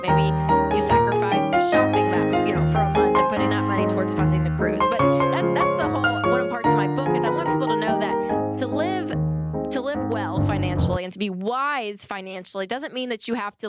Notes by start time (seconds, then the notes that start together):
0.08 D#2 G3 A#4 G5 A#5
0.49 D#3 G3 C#4 A#4 A#5
0.71 G#4 G#5
0.90 A#2 A#4 A#5
1.12 G#4 G#5
1.32 D#3 G3 C#4 G4 G5
1.53 F4 F5
1.72 G#2 C4 D#4 D#5
1.93 G#4 G#5
2.13 D#3 G#3 C4
2.33 F4 F5
2.55 D#2
2.76 G4 G5
2.95 D#3 G#3 C4 G#4 G#5
3.15 C5 G#5 C6
3.37 G#2 C4
3.77 F#3 G#3 D#4
4.18 D#2
4.59 F#3 G#3 D#4
4.80 C5 C6
4.99 C#3 F4 C#5 C#6
5.20 C5 C6
5.40 F3 G#3 F4
5.61 C#5 C#6
5.82 G#2
6.04 F5 F6
6.23 F3 G#3 F4 C#5 C#6
6.64 D3 F4 A#4 F5 A#5
7.06 F3 B3 F4 G#4 G#5
7.27 B4 B5
7.46 D#3 G4 A#4 A#5
7.67 A#4 A#5
7.87 G3 A#3 D#4 G4 G5
8.09 A#4 A#5
8.29 G#2 C4 G#4 D#5 G#5
8.71 G#3 C4 D#4
9.13 D#2
9.53 G#3 C4 D#4
9.94 G#2 C4
10.36 G1 G2
10.77 F1 F2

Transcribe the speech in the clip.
Maybe you sacrifice shopping that, you know, for a month and putting that money towards funding the cruise. But that that's the whole one of parts of my book is I want people to know that to live to live well financially and to be wise financially doesn't mean that you have to